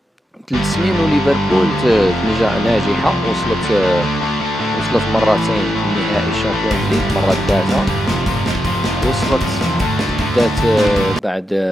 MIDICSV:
0, 0, Header, 1, 4, 480
1, 0, Start_track
1, 0, Tempo, 386100
1, 675, Time_signature, 4, 2, 24, 8
1, 13911, End_track
2, 0, Start_track
2, 0, Title_t, "Distorted electric guitar"
2, 0, Program_c, 0, 30
2, 661, Note_on_c, 0, 43, 87
2, 662, Note_on_c, 0, 50, 90
2, 665, Note_on_c, 0, 55, 87
2, 892, Note_off_c, 0, 43, 0
2, 904, Note_off_c, 0, 50, 0
2, 907, Note_on_c, 0, 43, 74
2, 908, Note_off_c, 0, 55, 0
2, 919, Note_on_c, 0, 50, 71
2, 922, Note_on_c, 0, 55, 82
2, 1134, Note_off_c, 0, 43, 0
2, 1138, Note_off_c, 0, 50, 0
2, 1144, Note_off_c, 0, 55, 0
2, 1149, Note_on_c, 0, 43, 74
2, 1153, Note_on_c, 0, 50, 78
2, 1159, Note_on_c, 0, 55, 82
2, 1386, Note_off_c, 0, 43, 0
2, 1393, Note_off_c, 0, 55, 0
2, 1394, Note_off_c, 0, 50, 0
2, 1401, Note_on_c, 0, 43, 99
2, 1408, Note_on_c, 0, 55, 98
2, 1409, Note_on_c, 0, 50, 93
2, 1599, Note_off_c, 0, 43, 0
2, 1603, Note_off_c, 0, 50, 0
2, 1613, Note_off_c, 0, 55, 0
2, 1614, Note_on_c, 0, 43, 73
2, 1618, Note_on_c, 0, 50, 80
2, 1628, Note_on_c, 0, 55, 85
2, 1837, Note_off_c, 0, 50, 0
2, 1838, Note_off_c, 0, 43, 0
2, 1844, Note_off_c, 0, 55, 0
2, 1852, Note_on_c, 0, 43, 80
2, 1852, Note_on_c, 0, 50, 77
2, 1859, Note_on_c, 0, 55, 88
2, 2094, Note_off_c, 0, 43, 0
2, 2099, Note_off_c, 0, 50, 0
2, 2106, Note_off_c, 0, 55, 0
2, 2109, Note_on_c, 0, 43, 92
2, 2114, Note_on_c, 0, 50, 86
2, 2121, Note_on_c, 0, 55, 90
2, 2333, Note_off_c, 0, 43, 0
2, 2338, Note_on_c, 0, 41, 89
2, 2339, Note_off_c, 0, 50, 0
2, 2342, Note_off_c, 0, 55, 0
2, 2344, Note_on_c, 0, 48, 95
2, 2347, Note_on_c, 0, 53, 94
2, 2562, Note_off_c, 0, 41, 0
2, 2569, Note_off_c, 0, 53, 0
2, 2571, Note_off_c, 0, 48, 0
2, 2577, Note_on_c, 0, 41, 78
2, 2584, Note_on_c, 0, 53, 99
2, 2585, Note_on_c, 0, 48, 99
2, 2799, Note_off_c, 0, 41, 0
2, 2810, Note_off_c, 0, 48, 0
2, 2814, Note_on_c, 0, 41, 75
2, 2817, Note_off_c, 0, 53, 0
2, 2825, Note_on_c, 0, 48, 84
2, 2832, Note_on_c, 0, 53, 86
2, 3055, Note_off_c, 0, 48, 0
2, 3058, Note_off_c, 0, 41, 0
2, 3064, Note_off_c, 0, 53, 0
2, 3070, Note_on_c, 0, 48, 88
2, 3073, Note_on_c, 0, 41, 77
2, 3079, Note_on_c, 0, 53, 88
2, 3288, Note_off_c, 0, 41, 0
2, 3294, Note_off_c, 0, 48, 0
2, 3296, Note_off_c, 0, 53, 0
2, 3303, Note_on_c, 0, 41, 91
2, 3309, Note_on_c, 0, 48, 92
2, 3311, Note_on_c, 0, 53, 107
2, 3527, Note_off_c, 0, 41, 0
2, 3536, Note_off_c, 0, 48, 0
2, 3538, Note_off_c, 0, 53, 0
2, 3542, Note_on_c, 0, 41, 70
2, 3550, Note_on_c, 0, 48, 87
2, 3553, Note_on_c, 0, 53, 76
2, 3775, Note_off_c, 0, 41, 0
2, 3782, Note_off_c, 0, 48, 0
2, 3789, Note_off_c, 0, 53, 0
2, 3790, Note_on_c, 0, 41, 70
2, 3797, Note_on_c, 0, 48, 78
2, 3804, Note_on_c, 0, 53, 93
2, 4025, Note_off_c, 0, 41, 0
2, 4036, Note_off_c, 0, 48, 0
2, 4039, Note_off_c, 0, 53, 0
2, 4040, Note_on_c, 0, 41, 76
2, 4051, Note_on_c, 0, 48, 86
2, 4054, Note_on_c, 0, 53, 96
2, 4255, Note_off_c, 0, 41, 0
2, 4267, Note_off_c, 0, 48, 0
2, 4270, Note_on_c, 0, 41, 84
2, 4276, Note_off_c, 0, 53, 0
2, 4282, Note_on_c, 0, 48, 88
2, 4291, Note_on_c, 0, 53, 93
2, 4496, Note_off_c, 0, 41, 0
2, 4502, Note_off_c, 0, 48, 0
2, 4507, Note_off_c, 0, 53, 0
2, 4525, Note_on_c, 0, 50, 91
2, 4528, Note_on_c, 0, 57, 79
2, 4535, Note_on_c, 0, 62, 93
2, 4750, Note_off_c, 0, 50, 0
2, 4755, Note_off_c, 0, 62, 0
2, 4761, Note_off_c, 0, 57, 0
2, 4764, Note_on_c, 0, 50, 81
2, 4766, Note_on_c, 0, 57, 85
2, 4770, Note_on_c, 0, 62, 83
2, 4994, Note_off_c, 0, 50, 0
2, 4998, Note_off_c, 0, 62, 0
2, 5009, Note_on_c, 0, 50, 72
2, 5011, Note_off_c, 0, 57, 0
2, 5013, Note_on_c, 0, 62, 99
2, 5016, Note_on_c, 0, 57, 82
2, 5230, Note_off_c, 0, 50, 0
2, 5245, Note_off_c, 0, 62, 0
2, 5245, Note_on_c, 0, 50, 91
2, 5247, Note_off_c, 0, 57, 0
2, 5252, Note_on_c, 0, 57, 88
2, 5260, Note_on_c, 0, 62, 105
2, 5457, Note_off_c, 0, 50, 0
2, 5459, Note_off_c, 0, 57, 0
2, 5464, Note_off_c, 0, 62, 0
2, 5472, Note_on_c, 0, 50, 82
2, 5474, Note_on_c, 0, 57, 84
2, 5479, Note_on_c, 0, 62, 86
2, 5695, Note_off_c, 0, 50, 0
2, 5700, Note_off_c, 0, 57, 0
2, 5707, Note_off_c, 0, 62, 0
2, 5710, Note_on_c, 0, 50, 73
2, 5715, Note_on_c, 0, 57, 89
2, 5722, Note_on_c, 0, 62, 91
2, 5943, Note_off_c, 0, 50, 0
2, 5948, Note_off_c, 0, 57, 0
2, 5958, Note_off_c, 0, 62, 0
2, 5958, Note_on_c, 0, 50, 90
2, 5963, Note_on_c, 0, 57, 86
2, 5972, Note_on_c, 0, 62, 90
2, 6181, Note_off_c, 0, 50, 0
2, 6183, Note_off_c, 0, 57, 0
2, 6183, Note_off_c, 0, 62, 0
2, 6196, Note_on_c, 0, 50, 93
2, 6197, Note_on_c, 0, 57, 81
2, 6198, Note_on_c, 0, 62, 90
2, 6419, Note_off_c, 0, 50, 0
2, 6420, Note_off_c, 0, 57, 0
2, 6420, Note_off_c, 0, 62, 0
2, 6426, Note_on_c, 0, 45, 77
2, 6436, Note_on_c, 0, 57, 104
2, 6437, Note_on_c, 0, 52, 84
2, 6663, Note_off_c, 0, 45, 0
2, 6667, Note_off_c, 0, 52, 0
2, 6675, Note_off_c, 0, 57, 0
2, 6678, Note_on_c, 0, 45, 75
2, 6682, Note_on_c, 0, 52, 68
2, 6690, Note_on_c, 0, 57, 77
2, 6894, Note_off_c, 0, 45, 0
2, 6902, Note_off_c, 0, 57, 0
2, 6905, Note_off_c, 0, 52, 0
2, 6909, Note_on_c, 0, 45, 78
2, 6917, Note_on_c, 0, 57, 79
2, 6920, Note_on_c, 0, 52, 73
2, 7131, Note_off_c, 0, 45, 0
2, 7137, Note_off_c, 0, 57, 0
2, 7138, Note_off_c, 0, 52, 0
2, 7146, Note_on_c, 0, 45, 84
2, 7152, Note_on_c, 0, 57, 102
2, 7153, Note_on_c, 0, 52, 92
2, 7377, Note_off_c, 0, 45, 0
2, 7381, Note_off_c, 0, 57, 0
2, 7383, Note_off_c, 0, 52, 0
2, 7392, Note_on_c, 0, 45, 71
2, 7396, Note_on_c, 0, 57, 76
2, 7398, Note_on_c, 0, 52, 77
2, 7621, Note_off_c, 0, 45, 0
2, 7628, Note_off_c, 0, 52, 0
2, 7634, Note_off_c, 0, 57, 0
2, 7636, Note_on_c, 0, 45, 75
2, 7643, Note_on_c, 0, 52, 78
2, 7649, Note_on_c, 0, 57, 89
2, 7842, Note_off_c, 0, 45, 0
2, 7851, Note_off_c, 0, 52, 0
2, 7857, Note_off_c, 0, 57, 0
2, 7857, Note_on_c, 0, 45, 80
2, 7866, Note_on_c, 0, 52, 79
2, 7872, Note_on_c, 0, 57, 86
2, 8085, Note_off_c, 0, 45, 0
2, 8088, Note_off_c, 0, 52, 0
2, 8098, Note_off_c, 0, 57, 0
2, 8100, Note_on_c, 0, 45, 76
2, 8103, Note_on_c, 0, 52, 83
2, 8113, Note_on_c, 0, 57, 85
2, 8331, Note_off_c, 0, 45, 0
2, 8332, Note_off_c, 0, 52, 0
2, 8338, Note_off_c, 0, 57, 0
2, 8338, Note_on_c, 0, 43, 82
2, 8345, Note_on_c, 0, 50, 94
2, 8347, Note_on_c, 0, 55, 91
2, 8558, Note_off_c, 0, 43, 0
2, 8562, Note_off_c, 0, 50, 0
2, 8566, Note_off_c, 0, 55, 0
2, 8573, Note_on_c, 0, 43, 65
2, 8577, Note_on_c, 0, 50, 68
2, 8581, Note_on_c, 0, 55, 80
2, 8811, Note_off_c, 0, 43, 0
2, 8814, Note_off_c, 0, 55, 0
2, 8815, Note_off_c, 0, 50, 0
2, 8826, Note_on_c, 0, 43, 78
2, 8829, Note_on_c, 0, 55, 84
2, 8830, Note_on_c, 0, 50, 75
2, 9038, Note_off_c, 0, 43, 0
2, 9046, Note_off_c, 0, 50, 0
2, 9053, Note_on_c, 0, 43, 83
2, 9054, Note_off_c, 0, 55, 0
2, 9061, Note_on_c, 0, 50, 94
2, 9069, Note_on_c, 0, 55, 98
2, 9281, Note_off_c, 0, 43, 0
2, 9288, Note_off_c, 0, 50, 0
2, 9296, Note_on_c, 0, 43, 69
2, 9297, Note_off_c, 0, 55, 0
2, 9303, Note_on_c, 0, 50, 81
2, 9312, Note_on_c, 0, 55, 78
2, 9538, Note_off_c, 0, 43, 0
2, 9538, Note_off_c, 0, 50, 0
2, 9546, Note_off_c, 0, 55, 0
2, 9553, Note_on_c, 0, 43, 84
2, 9553, Note_on_c, 0, 50, 91
2, 9561, Note_on_c, 0, 55, 86
2, 9783, Note_off_c, 0, 43, 0
2, 9788, Note_off_c, 0, 50, 0
2, 9792, Note_off_c, 0, 55, 0
2, 9798, Note_on_c, 0, 43, 95
2, 9803, Note_on_c, 0, 50, 86
2, 9807, Note_on_c, 0, 55, 94
2, 10020, Note_off_c, 0, 43, 0
2, 10023, Note_off_c, 0, 50, 0
2, 10025, Note_off_c, 0, 55, 0
2, 10043, Note_on_c, 0, 41, 95
2, 10051, Note_on_c, 0, 48, 108
2, 10056, Note_on_c, 0, 53, 110
2, 10268, Note_off_c, 0, 41, 0
2, 10270, Note_off_c, 0, 48, 0
2, 10281, Note_off_c, 0, 53, 0
2, 10283, Note_on_c, 0, 41, 77
2, 10285, Note_on_c, 0, 48, 93
2, 10296, Note_on_c, 0, 53, 94
2, 10511, Note_off_c, 0, 41, 0
2, 10517, Note_off_c, 0, 48, 0
2, 10525, Note_on_c, 0, 41, 82
2, 10526, Note_off_c, 0, 53, 0
2, 10532, Note_on_c, 0, 48, 73
2, 10540, Note_on_c, 0, 53, 81
2, 10745, Note_off_c, 0, 41, 0
2, 10752, Note_off_c, 0, 48, 0
2, 10753, Note_off_c, 0, 53, 0
2, 10760, Note_on_c, 0, 41, 79
2, 10767, Note_on_c, 0, 48, 78
2, 10768, Note_on_c, 0, 53, 77
2, 10981, Note_off_c, 0, 41, 0
2, 10987, Note_off_c, 0, 48, 0
2, 10992, Note_off_c, 0, 53, 0
2, 10996, Note_on_c, 0, 41, 81
2, 11002, Note_on_c, 0, 48, 82
2, 11007, Note_on_c, 0, 53, 92
2, 11216, Note_off_c, 0, 41, 0
2, 11224, Note_off_c, 0, 48, 0
2, 11225, Note_off_c, 0, 53, 0
2, 11231, Note_on_c, 0, 41, 73
2, 11239, Note_on_c, 0, 48, 83
2, 11240, Note_on_c, 0, 53, 76
2, 11452, Note_off_c, 0, 41, 0
2, 11461, Note_off_c, 0, 48, 0
2, 11467, Note_off_c, 0, 53, 0
2, 11467, Note_on_c, 0, 41, 77
2, 11476, Note_on_c, 0, 48, 90
2, 11482, Note_on_c, 0, 53, 96
2, 11703, Note_off_c, 0, 41, 0
2, 11707, Note_off_c, 0, 48, 0
2, 11711, Note_off_c, 0, 53, 0
2, 11718, Note_on_c, 0, 41, 96
2, 11722, Note_on_c, 0, 48, 85
2, 11726, Note_on_c, 0, 53, 94
2, 11937, Note_off_c, 0, 41, 0
2, 11944, Note_off_c, 0, 53, 0
2, 11945, Note_off_c, 0, 48, 0
2, 11952, Note_on_c, 0, 41, 88
2, 11959, Note_on_c, 0, 53, 98
2, 11960, Note_on_c, 0, 48, 84
2, 12178, Note_off_c, 0, 41, 0
2, 12182, Note_off_c, 0, 48, 0
2, 12182, Note_off_c, 0, 53, 0
2, 12197, Note_on_c, 0, 50, 83
2, 12205, Note_on_c, 0, 57, 83
2, 12211, Note_on_c, 0, 62, 94
2, 12431, Note_off_c, 0, 50, 0
2, 12438, Note_off_c, 0, 62, 0
2, 12444, Note_off_c, 0, 57, 0
2, 12445, Note_on_c, 0, 50, 68
2, 12449, Note_on_c, 0, 57, 81
2, 12453, Note_on_c, 0, 62, 80
2, 12673, Note_off_c, 0, 50, 0
2, 12680, Note_off_c, 0, 62, 0
2, 12688, Note_on_c, 0, 50, 75
2, 12694, Note_off_c, 0, 57, 0
2, 12695, Note_on_c, 0, 62, 89
2, 12699, Note_on_c, 0, 57, 84
2, 12929, Note_off_c, 0, 50, 0
2, 12932, Note_off_c, 0, 62, 0
2, 12937, Note_off_c, 0, 57, 0
2, 12942, Note_on_c, 0, 57, 100
2, 12944, Note_on_c, 0, 50, 85
2, 12947, Note_on_c, 0, 62, 108
2, 13164, Note_off_c, 0, 50, 0
2, 13164, Note_off_c, 0, 62, 0
2, 13175, Note_off_c, 0, 57, 0
2, 13179, Note_on_c, 0, 50, 83
2, 13179, Note_on_c, 0, 62, 82
2, 13180, Note_on_c, 0, 57, 75
2, 13378, Note_off_c, 0, 50, 0
2, 13390, Note_off_c, 0, 62, 0
2, 13393, Note_on_c, 0, 50, 77
2, 13396, Note_off_c, 0, 57, 0
2, 13401, Note_on_c, 0, 57, 83
2, 13405, Note_on_c, 0, 62, 98
2, 13623, Note_off_c, 0, 50, 0
2, 13638, Note_on_c, 0, 50, 93
2, 13639, Note_off_c, 0, 62, 0
2, 13641, Note_off_c, 0, 57, 0
2, 13646, Note_on_c, 0, 57, 96
2, 13654, Note_on_c, 0, 62, 97
2, 13860, Note_off_c, 0, 50, 0
2, 13876, Note_off_c, 0, 62, 0
2, 13881, Note_off_c, 0, 57, 0
2, 13911, End_track
3, 0, Start_track
3, 0, Title_t, "Picked electric bass"
3, 0, Program_c, 1, 34
3, 673, Note_on_c, 1, 31, 89
3, 852, Note_off_c, 1, 31, 0
3, 917, Note_on_c, 1, 31, 81
3, 1094, Note_off_c, 1, 31, 0
3, 1157, Note_on_c, 1, 31, 86
3, 1334, Note_off_c, 1, 31, 0
3, 1394, Note_on_c, 1, 31, 78
3, 1572, Note_off_c, 1, 31, 0
3, 1640, Note_on_c, 1, 31, 77
3, 1815, Note_off_c, 1, 31, 0
3, 1873, Note_on_c, 1, 38, 90
3, 2051, Note_off_c, 1, 38, 0
3, 2109, Note_on_c, 1, 38, 88
3, 2288, Note_off_c, 1, 38, 0
3, 2356, Note_on_c, 1, 29, 92
3, 2533, Note_off_c, 1, 29, 0
3, 2587, Note_on_c, 1, 29, 96
3, 2767, Note_off_c, 1, 29, 0
3, 2821, Note_on_c, 1, 29, 75
3, 3003, Note_off_c, 1, 29, 0
3, 3061, Note_on_c, 1, 29, 87
3, 3243, Note_off_c, 1, 29, 0
3, 3304, Note_on_c, 1, 29, 75
3, 3485, Note_off_c, 1, 29, 0
3, 3543, Note_on_c, 1, 29, 82
3, 3725, Note_off_c, 1, 29, 0
3, 3794, Note_on_c, 1, 36, 88
3, 3971, Note_off_c, 1, 36, 0
3, 4023, Note_on_c, 1, 36, 87
3, 4204, Note_off_c, 1, 36, 0
3, 4257, Note_on_c, 1, 29, 94
3, 4440, Note_off_c, 1, 29, 0
3, 4500, Note_on_c, 1, 38, 83
3, 4682, Note_off_c, 1, 38, 0
3, 4752, Note_on_c, 1, 38, 88
3, 4930, Note_off_c, 1, 38, 0
3, 4987, Note_on_c, 1, 38, 91
3, 5166, Note_off_c, 1, 38, 0
3, 5247, Note_on_c, 1, 38, 74
3, 5419, Note_off_c, 1, 38, 0
3, 5471, Note_on_c, 1, 38, 81
3, 5649, Note_off_c, 1, 38, 0
3, 5712, Note_on_c, 1, 45, 82
3, 5890, Note_off_c, 1, 45, 0
3, 5945, Note_on_c, 1, 33, 87
3, 6125, Note_off_c, 1, 33, 0
3, 6181, Note_on_c, 1, 31, 85
3, 6363, Note_off_c, 1, 31, 0
3, 6441, Note_on_c, 1, 33, 94
3, 6615, Note_off_c, 1, 33, 0
3, 6659, Note_on_c, 1, 33, 79
3, 6841, Note_off_c, 1, 33, 0
3, 6903, Note_on_c, 1, 33, 89
3, 7083, Note_off_c, 1, 33, 0
3, 7147, Note_on_c, 1, 33, 81
3, 7326, Note_off_c, 1, 33, 0
3, 7385, Note_on_c, 1, 33, 75
3, 7565, Note_off_c, 1, 33, 0
3, 7628, Note_on_c, 1, 40, 80
3, 7807, Note_off_c, 1, 40, 0
3, 7863, Note_on_c, 1, 28, 84
3, 8044, Note_off_c, 1, 28, 0
3, 8112, Note_on_c, 1, 33, 87
3, 8289, Note_off_c, 1, 33, 0
3, 8343, Note_on_c, 1, 31, 87
3, 8524, Note_off_c, 1, 31, 0
3, 8595, Note_on_c, 1, 31, 78
3, 8771, Note_off_c, 1, 31, 0
3, 8830, Note_on_c, 1, 31, 81
3, 9008, Note_off_c, 1, 31, 0
3, 9069, Note_on_c, 1, 31, 75
3, 9248, Note_off_c, 1, 31, 0
3, 9305, Note_on_c, 1, 31, 87
3, 9486, Note_off_c, 1, 31, 0
3, 9546, Note_on_c, 1, 38, 89
3, 9726, Note_off_c, 1, 38, 0
3, 9788, Note_on_c, 1, 28, 87
3, 9967, Note_off_c, 1, 28, 0
3, 10028, Note_on_c, 1, 29, 82
3, 10207, Note_off_c, 1, 29, 0
3, 10269, Note_on_c, 1, 29, 88
3, 10448, Note_off_c, 1, 29, 0
3, 10521, Note_on_c, 1, 29, 72
3, 10696, Note_off_c, 1, 29, 0
3, 10748, Note_on_c, 1, 29, 83
3, 10927, Note_off_c, 1, 29, 0
3, 10993, Note_on_c, 1, 29, 75
3, 11171, Note_off_c, 1, 29, 0
3, 11233, Note_on_c, 1, 29, 77
3, 11411, Note_off_c, 1, 29, 0
3, 11466, Note_on_c, 1, 36, 84
3, 11647, Note_off_c, 1, 36, 0
3, 11704, Note_on_c, 1, 36, 91
3, 11885, Note_off_c, 1, 36, 0
3, 11954, Note_on_c, 1, 40, 81
3, 12132, Note_off_c, 1, 40, 0
3, 12184, Note_on_c, 1, 38, 100
3, 12366, Note_off_c, 1, 38, 0
3, 12437, Note_on_c, 1, 38, 83
3, 12614, Note_off_c, 1, 38, 0
3, 12661, Note_on_c, 1, 38, 96
3, 12843, Note_off_c, 1, 38, 0
3, 12919, Note_on_c, 1, 38, 85
3, 13095, Note_off_c, 1, 38, 0
3, 13148, Note_on_c, 1, 38, 86
3, 13328, Note_off_c, 1, 38, 0
3, 13396, Note_on_c, 1, 45, 89
3, 13573, Note_off_c, 1, 45, 0
3, 13632, Note_on_c, 1, 33, 94
3, 13810, Note_off_c, 1, 33, 0
3, 13911, End_track
4, 0, Start_track
4, 0, Title_t, "Drums"
4, 8340, Note_on_c, 9, 46, 57
4, 8343, Note_on_c, 9, 36, 116
4, 8464, Note_off_c, 9, 46, 0
4, 8467, Note_off_c, 9, 36, 0
4, 8599, Note_on_c, 9, 38, 90
4, 8704, Note_on_c, 9, 36, 85
4, 8723, Note_off_c, 9, 38, 0
4, 8824, Note_off_c, 9, 36, 0
4, 8824, Note_on_c, 9, 36, 97
4, 8828, Note_on_c, 9, 46, 55
4, 8949, Note_off_c, 9, 36, 0
4, 8952, Note_off_c, 9, 46, 0
4, 9078, Note_on_c, 9, 38, 97
4, 9202, Note_off_c, 9, 38, 0
4, 9308, Note_on_c, 9, 36, 113
4, 9315, Note_on_c, 9, 46, 55
4, 9432, Note_off_c, 9, 36, 0
4, 9440, Note_off_c, 9, 46, 0
4, 9561, Note_on_c, 9, 38, 114
4, 9669, Note_on_c, 9, 36, 74
4, 9685, Note_off_c, 9, 38, 0
4, 9790, Note_off_c, 9, 36, 0
4, 9790, Note_on_c, 9, 36, 98
4, 9795, Note_on_c, 9, 46, 54
4, 9914, Note_off_c, 9, 36, 0
4, 9919, Note_off_c, 9, 46, 0
4, 10040, Note_on_c, 9, 38, 94
4, 10164, Note_off_c, 9, 38, 0
4, 10272, Note_on_c, 9, 36, 101
4, 10282, Note_on_c, 9, 46, 61
4, 10396, Note_off_c, 9, 36, 0
4, 10406, Note_off_c, 9, 46, 0
4, 10518, Note_on_c, 9, 38, 98
4, 10630, Note_on_c, 9, 36, 84
4, 10642, Note_off_c, 9, 38, 0
4, 10749, Note_off_c, 9, 36, 0
4, 10749, Note_on_c, 9, 36, 87
4, 10753, Note_on_c, 9, 46, 59
4, 10873, Note_off_c, 9, 36, 0
4, 10878, Note_off_c, 9, 46, 0
4, 10991, Note_on_c, 9, 38, 98
4, 11115, Note_off_c, 9, 38, 0
4, 11218, Note_on_c, 9, 46, 57
4, 11226, Note_on_c, 9, 36, 109
4, 11342, Note_off_c, 9, 46, 0
4, 11350, Note_off_c, 9, 36, 0
4, 11468, Note_on_c, 9, 38, 103
4, 11585, Note_on_c, 9, 36, 68
4, 11592, Note_off_c, 9, 38, 0
4, 11694, Note_on_c, 9, 46, 57
4, 11704, Note_off_c, 9, 36, 0
4, 11704, Note_on_c, 9, 36, 99
4, 11818, Note_off_c, 9, 46, 0
4, 11829, Note_off_c, 9, 36, 0
4, 11948, Note_on_c, 9, 38, 104
4, 12072, Note_off_c, 9, 38, 0
4, 12178, Note_on_c, 9, 46, 56
4, 12185, Note_on_c, 9, 36, 112
4, 12303, Note_off_c, 9, 46, 0
4, 12310, Note_off_c, 9, 36, 0
4, 12421, Note_on_c, 9, 38, 111
4, 12545, Note_off_c, 9, 38, 0
4, 12547, Note_on_c, 9, 36, 76
4, 12662, Note_on_c, 9, 46, 52
4, 12667, Note_off_c, 9, 36, 0
4, 12667, Note_on_c, 9, 36, 91
4, 12786, Note_off_c, 9, 46, 0
4, 12792, Note_off_c, 9, 36, 0
4, 12908, Note_on_c, 9, 38, 98
4, 13032, Note_off_c, 9, 38, 0
4, 13140, Note_on_c, 9, 46, 54
4, 13148, Note_on_c, 9, 36, 102
4, 13264, Note_off_c, 9, 46, 0
4, 13272, Note_off_c, 9, 36, 0
4, 13393, Note_on_c, 9, 38, 110
4, 13510, Note_on_c, 9, 36, 74
4, 13517, Note_off_c, 9, 38, 0
4, 13629, Note_off_c, 9, 36, 0
4, 13629, Note_on_c, 9, 36, 82
4, 13634, Note_on_c, 9, 46, 52
4, 13753, Note_off_c, 9, 36, 0
4, 13758, Note_off_c, 9, 46, 0
4, 13911, End_track
0, 0, End_of_file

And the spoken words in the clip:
ثلاث سنين وليفربول تنجح ناجحة وصلت وصلت مرتين لنهائي الشامبيونز ليج مرة داتها. وصلت دات بعد